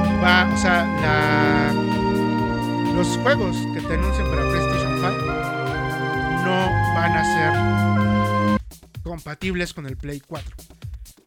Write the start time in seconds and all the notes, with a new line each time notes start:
Already playing: F2 G#3 C4 G#5
0.10 C5
1.03 A#1 A#2 G3 D#4 A#4 A#5
2.48 F3 D4 A#5
3.85 D5
3.90 C2 C3 D#3 G4 C5 D#6
4.37 D5
4.84 D#5
5.28 G4 F5 C6
5.74 G5
6.66 G#1 G#2 F3 F4 G#5 C6
7.55 F5
7.97 G#3 F4 C5 C6
8.40 D#4